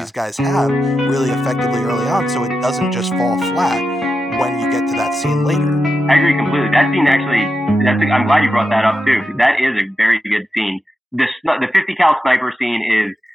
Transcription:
0.39 2.81 C#3 medium
0.69 1.58 B3 medium
0.99 2.87 B4 medium
1.29 1.89 F#4 medium
1.59 2.19 B3 medium
1.90 2.50 F#4 medium
2.20 2.87 B3 medium
2.50 3.72 F#4 medium
2.81 5.24 F#3 medium
3.11 4.01 C#4 medium
3.42 5.30 A#4 medium
3.72 4.31 F4 medium
4.02 4.62 C#4 medium
4.32 4.92 F4 medium
4.62 6.14 C#4 medium
4.93 5.30 F4 medium
5.24 7.67 D3 medium
5.54 6.45 F#3 medium
5.85 7.73 E4 medium
6.15 6.75 C#4 medium
6.46 7.06 F#3 medium
6.76 7.36 C#4 medium
7.07 8.02 F#3 medium
7.38 7.74 C#4 medium
7.68 10.68 G#2 medium
7.99 8.90 C4 medium
8.29 10.68 A#4 medium
8.60 9.20 D#4 medium
8.90 9.50 C4 medium
9.20 9.81 D#4 medium
9.50 10.67 C4 medium
9.81 10.67 D#4 medium

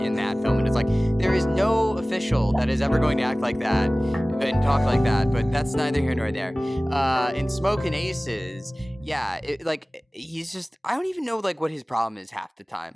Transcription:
0.00 0.44 A3 loud
0.00 0.45 C4 medium
0.00 0.46 E4 medium
0.00 0.47 G4 medium
0.00 0.48 B4 loud
0.44 0.82 C2 medium
0.44 1.24 A3 medium
0.44 1.25 C4 medium
0.44 1.26 E4 medium
0.44 1.28 G4 medium
0.44 1.28 B4 medium
0.88 1.23 A1 medium
1.25 1.98 D2 medium
1.25 2.57 A3 medium
1.25 2.57 C4 medium
1.25 2.58 E4 medium
1.25 2.58 F#4 medium
1.25 2.59 B4 loud
2.31 2.48 B1 medium
2.51 2.85 D2 medium
2.88 3.54 A3 medium
2.88 3.54 C4 medium
2.88 3.55 E4 medium
2.88 3.56 F#4 medium
2.92 3.09 B1 medium
2.92 3.56 B4 medium
3.53 muted fingered electric bass stroke soft
3.69 4.14 D2 medium
3.69 4.68 A3 medium
3.69 4.68 C4 medium
3.69 4.69 E4 medium
3.69 4.69 F#4 medium
3.69 3.79 A#4 medium
3.79 4.16 B4 medium
4.14 4.31 E2 medium
4.32 4.52 C5 soft
4.32 4.51 E5 soft
4.52 4.89 G1 medium
4.52 4.72 F#5 medium
4.52 4.72 A5 medium
4.73 5.12 D5 soft
4.73 5.12 F#5 medium
4.92 5.64 A1 loud
4.92 7.73 C3 medium
4.92 7.73 G3 soft
4.92 7.73 B3 medium
4.92 5.71 C4 medium
4.92 5.70 G4 medium
5.74 6.52 C4 medium
5.74 6.52 A4 medium
5.74 muted fingered electric bass stroke soft
5.96 6.30 E2 medium
6.56 7.13 C4 medium
6.56 7.19 G4 medium
6.56 muted fingered electric bass stroke soft
6.77 7.11 E2 medium
7.16 7.73 F#4 medium
7.16 7.79 D5 medium
7.37 7.78 C2 medium
7.75 8.47 D2 medium
7.75 10.97 B2 medium
7.75 10.97 C3 medium
7.75 10.97 E3 medium
7.75 10.97 F#3 soft
7.75 10.57 E4 medium
7.75 10.57 C5 medium
8.79 8.96 B1 medium
9.00 9.35 D2 medium
9.41 9.58 B1 medium
10.02 muted fingered electric bass stroke soft
10.22 10.56 D2 medium
11.03 11.37 C2 medium

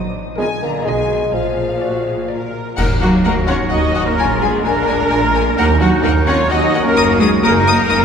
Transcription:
0.00 0.29 A#1 medium
0.38 0.47 B2 medium
0.38 0.49 G#3 medium
0.38 0.74 D4 medium
0.38 0.75 F4 medium
0.38 0.74 A#4 medium
0.38 0.61 G#5 medium
0.62 0.86 D3 medium
0.62 0.84 A#3 medium
0.62 0.86 A#5 medium
0.85 1.24 B1 medium
0.85 1.34 B2 medium
0.85 1.36 G#3 medium
0.85 1.22 D#4 medium
0.85 1.22 G#4 medium
0.85 1.22 D#5 medium
0.85 1.33 G#5 medium
1.33 1.72 A#1 medium
1.33 2.52 A#2 medium
1.33 2.54 F3 medium
1.33 2.51 F5 medium
1.81 2.04 F#4 medium
1.81 2.18 D5 soft
2.06 2.30 G#4 medium
2.30 2.77 A#4 medium
2.30 2.66 D5 medium
2.77 3.20 D#2 medium
2.77 4.15 F#3 medium
2.77 2.87 A#3 medium
2.77 2.86 D#4 medium
2.77 4.15 D#4 medium
2.77 3.00 A#4 medium
2.77 2.89 A#4 medium
2.77 2.86 A#4 medium
2.77 2.85 F#5 medium
2.77 concert bass drum medium
2.77 crash medium
3.00 3.25 F#3 medium
3.00 3.24 A#3 medium
3.00 3.07 F#4 medium
3.00 3.12 F#4 medium
3.00 3.10 F#4 medium
3.00 3.08 F#5 medium
3.24 3.67 D#2 medium
3.24 3.49 A#3 medium
3.24 3.34 D#4 medium
3.24 4.20 F#4 medium
3.24 3.35 A#4 medium
3.24 3.33 A#4 medium
3.24 3.31 A#4 medium
3.24 3.32 F#5 medium
3.47 3.57 C#4 medium
3.47 3.56 F4 medium
3.47 3.71 C#5 medium
3.47 3.54 C#5 medium
3.47 3.57 C#5 medium
3.47 3.55 F#5 medium
3.70 4.14 D#2 medium
3.70 4.07 D#4 medium
3.70 4.07 F#4 medium
3.70 4.06 D#5 medium
3.70 4.05 D#5 medium
3.70 3.78 F#5 medium
3.94 4.02 F#5 medium
4.06 4.41 A#3 medium
4.06 4.42 C#4 medium
4.06 4.40 A#4 medium
4.06 4.41 A#4 medium
4.06 4.42 A#4 medium
4.18 4.60 A#1 medium
4.18 5.58 G#3 medium
4.18 5.55 D4 medium
4.18 4.63 F4 medium
4.18 4.27 G#5 medium
4.41 4.65 G#3 medium
4.41 4.65 B3 medium
4.41 4.51 G#4 medium
4.41 4.47 G#4 medium
4.41 4.65 G#4 medium
4.41 4.51 G#5 medium
4.64 5.07 A#1 medium
4.64 5.56 A#3 medium
4.64 5.10 D4 medium
4.64 5.56 D4 medium
4.64 5.56 A#4 loud
4.64 5.56 A#4 medium
4.64 4.73 G#5 medium
4.87 4.95 G#5 medium
5.11 5.53 A#1 medium
5.11 5.57 F4 medium
5.11 5.19 G#5 medium
5.34 5.42 G#5 medium
5.57 5.99 D#2 medium
5.57 8.05 F#3 medium
5.57 5.66 A#3 medium
5.57 8.05 D#4 medium
5.57 5.66 D#4 medium
5.57 6.49 D#4 medium
5.57 5.67 A#4 loud
5.57 5.80 A#4 loud
5.57 5.65 A#4 medium
5.57 5.66 F#5 medium
5.80 5.89 F#3 medium
5.80 5.88 A#3 medium
5.80 6.03 F#4 loud
5.80 6.03 F#4 medium
5.80 5.91 F#4 medium
5.80 5.89 F#5 medium
6.03 6.45 D#2 medium
6.03 6.12 A#3 medium
6.03 6.11 D#4 medium
6.03 6.14 A#4 medium
6.03 6.27 A#4 medium
6.03 6.12 A#4 loud
6.03 6.12 F#5 medium
6.27 6.35 C#4 medium
6.27 6.50 F4 medium
6.27 6.37 C#5 loud
6.27 6.33 C#5 medium
6.27 6.50 C#5 loud
6.27 6.35 F#5 medium
6.49 6.92 D#2 medium
6.49 6.85 D#4 medium
6.49 6.84 F#4 medium
6.49 6.96 F#4 medium
6.49 6.83 D#5 medium
6.49 6.86 D#5 loud
6.49 6.86 D#5 medium
6.49 6.58 F#5 medium
6.73 6.81 F#5 medium
6.84 7.19 A#3 medium
6.84 7.18 C#4 medium
6.84 7.19 A#4 loud
6.84 7.20 A#4 loud
6.96 7.38 F#1 medium
6.96 7.42 F#4 medium
6.96 7.05 D#6 medium
7.18 7.43 G#3 loud
7.18 7.26 B3 medium
7.18 7.30 G#4 medium
7.18 7.28 G#4 loud
7.18 7.26 G#4 medium
7.18 7.29 D#6 medium
7.42 7.84 F#1 medium
7.42 8.05 A#3 medium
7.42 8.05 D#4 medium
7.42 7.88 D#4 loud
7.42 8.05 A#4 loud
7.42 7.50 A#4 loud
7.42 8.05 A#4 loud
7.42 7.51 D#6 medium
7.49 7.57 G#4 medium
7.56 8.05 A#4 loud
7.67 7.75 D#6 medium
7.89 8.05 F#1 medium
7.89 8.05 C#4 medium
7.89 7.98 D#6 medium

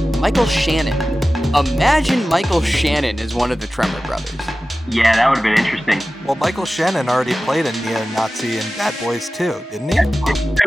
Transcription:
0.00 0.34 G#1 medium
0.00 2.92 C#4 medium
0.00 2.92 E4 medium
0.00 2.95 C#5 medium
0.14 closed hi-hat soft
0.14 muted conga medium
0.35 1.21 G#1 medium
0.35 snare loud
0.35 closed hi-hat medium
0.47 muted conga medium
0.57 cross-stick medium
0.69 closed hi-hat soft
0.69 muted conga medium
0.79 closed hi-hat medium
0.91 cross-stick medium
0.91 high conga medium
1.00 cross-stick medium
1.00 muted conga soft
1.13 high conga medium
1.22 1.64 D#2 loud
1.22 kick loud
1.22 closed hi-hat medium
1.22 muted conga medium
1.35 cross-stick medium
1.43 kick medium
1.43 closed hi-hat medium
1.43 high conga medium
1.43 low conga medium
1.57 closed hi-hat medium
1.57 muted conga medium
1.57 high conga medium
1.66 2.08 G#1 loud
1.66 closed hi-hat medium
1.78 muted conga medium
1.87 closed hi-hat medium
2.09 snare loud
2.09 closed hi-hat medium
2.09 muted conga medium
2.31 muted conga medium
2.44 kick medium
2.44 cross-stick medium
2.44 closed hi-hat medium
2.52 2.95 C#2 loud
2.52 closed hi-hat medium
2.66 muted conga soft
2.74 low conga medium
2.87 muted conga medium
2.96 3.38 C#2 medium
2.96 9.88 C#4 medium
2.96 9.88 E4 medium
2.96 9.88 D#5 medium
2.96 closed hi-hat medium
2.96 riser medium
3.18 closed hi-hat medium
3.31 closed hi-hat medium
3.39 3.82 G#1 loud
3.39 closed hi-hat medium
3.61 closed hi-hat medium
3.83 4.68 G#1 loud
3.83 snare loud
3.83 closed hi-hat medium
4.05 cross-stick medium
4.18 closed hi-hat medium
4.26 closed hi-hat medium
4.39 cross-stick medium
4.48 cross-stick medium
4.70 5.12 D#2 medium
4.70 closed hi-hat medium
4.92 closed hi-hat medium
5.05 closed hi-hat medium
5.13 5.55 G#1 loud
5.13 closed hi-hat medium
5.35 closed hi-hat medium
5.57 6.42 G#1 loud
5.57 snare loud
5.57 closed hi-hat medium
5.91 cross-stick medium
5.91 closed hi-hat medium
6.00 closed hi-hat medium
6.44 6.86 C#2 loud
6.44 kick loud
6.44 closed hi-hat medium
6.66 closed hi-hat medium
6.78 closed hi-hat medium
6.87 7.29 G#1 loud
6.87 closed hi-hat medium
7.09 closed hi-hat medium
7.31 8.16 G#1 loud
7.31 snare loud
7.31 closed hi-hat medium
7.53 cross-stick medium
7.65 closed hi-hat medium
7.74 closed hi-hat medium
7.87 cross-stick soft
7.96 cross-stick medium
8.18 8.60 D#2 medium
8.18 kick loud
8.18 closed hi-hat medium
8.39 kick medium
8.39 closed hi-hat medium
8.52 closed hi-hat medium
8.61 9.03 G#1 loud
8.61 closed hi-hat medium
8.83 closed hi-hat medium
9.92 10.34 C#2 loud
9.92 10.60 C#4 medium
9.92 10.60 E4 medium
9.92 10.60 D#5 medium
9.92 kick loud
9.92 closed hi-hat medium
10.05 muted conga medium
10.13 closed hi-hat medium
10.13 high conga medium
10.26 closed hi-hat medium
10.26 muted conga medium
10.26 high conga medium
10.35 10.60 G#1 loud
10.35 closed hi-hat medium
10.56 muted conga medium

